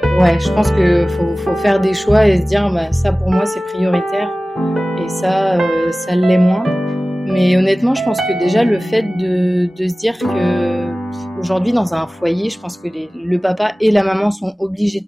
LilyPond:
<<
  \new Staff \with { instrumentName = "Grand piano" } { \time 4/4 \key g \major \tempo 4 = 70 b'8. a'4 g'4.~ g'16 r8 | a'8. g'4 b'4 c''8. e''8 | d''8. d''8. e''16 fis''4.~ fis''16 r8 | <b d' g'>1 | }
  \new Staff \with { instrumentName = "Grand piano" } { \clef bass \time 4/4 \key g \major r8 <g a d'>2.~ <g a d'>8 | r4. <e a c'>4. r4 | <d g b>4. r8 <e fis d'>2 | g,1 | }
  \new Staff \with { instrumentName = "Fingered electric bass" } { \clef bass \time 4/4 \key g \major d,8. d,4.~ d,16 d,4 e,,8 | r1 | r1 | r1 | }
>>